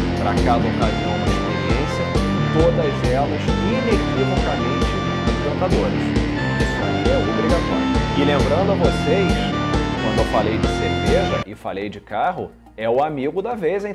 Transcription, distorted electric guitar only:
Already playing: F2 F3
0.61 D2 D3
0.82 D2 D3
1.05 F2 F3
1.27 G2 G3
1.49 F2 F3
2.16 G2 G3
2.38 D2 D3
2.82 C3 C4
3.26 G2 G3
3.71 A2 A3
3.93 D2 D3
4.16 C3 C4
4.36 D2 D3
4.59 F2 F3
4.83 G2 G3
5.04 F2 F3
5.71 G2 G3
5.93 D2 D3
6.37 C3 C4
6.82 G2 G3
7.27 A2 A3
7.49 D2 D3
7.70 C3 C4
7.94 D2 D3
8.16 F2 F3
8.38 G2 G3
8.61 F2 F3
9.29 G2 G3
9.50 D2 D3
9.95 C3 C4
10.40 F2 F3
11.30 D2 D3

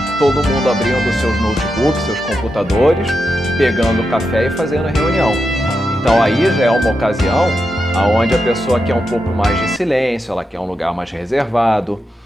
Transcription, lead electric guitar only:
Already playing: E5
0.45 D5
0.84 C5
1.60 D5
3.09 G5
4.96 E5
6.07 G5
7.20 F5
9.45 E5

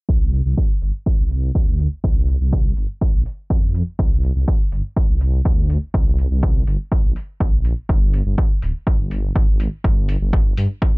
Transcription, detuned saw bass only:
0.09 C2
0.46 C2
0.82 G1
1.19 C2
1.55 D2
2.04 C2
2.41 C2
2.77 G1
3.14 A#1
3.50 F2
3.99 C2
4.36 C2
4.72 G1
5.09 C2
5.45 D2
5.94 C2
6.31 C2
6.67 G1
7.04 A#1
7.40 A#1
7.89 G1
8.26 G1
8.62 D1
8.99 G1
9.36 G#1
9.84 G1
10.21 G1
10.57 G2

